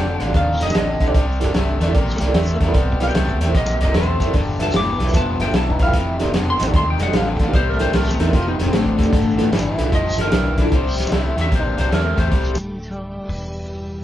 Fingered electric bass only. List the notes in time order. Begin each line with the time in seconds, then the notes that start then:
Already playing: F1
0.20 A1
0.34 D#2
0.60 F1
0.75 A1
1.00 A#1
1.15 C2
1.55 C2
1.80 E2
1.94 A#1
2.20 C2
2.34 E2
2.61 E2
2.75 C2
3.14 C2
3.40 E2
3.55 A#1
3.80 C2
3.94 E2
4.20 F1
4.34 G1
4.74 G1
5.00 B1
5.14 F1
5.39 G1
5.53 B1
5.80 B1
5.94 F1
6.33 F1
6.59 A1
6.74 D#2
6.99 F1
7.13 A1
7.40 A1
7.54 C2
7.92 C2
8.19 E2
8.34 F1
8.59 F1
8.73 A1
8.99 F1
9.12 G1
9.52 G1
9.79 B1
9.92 F1
10.18 G1
10.32 B1
10.58 B1
10.72 C2
11.11 C2
11.37 E2
11.52 A#1
11.78 C2
11.92 E2
12.18 E2
12.32 C2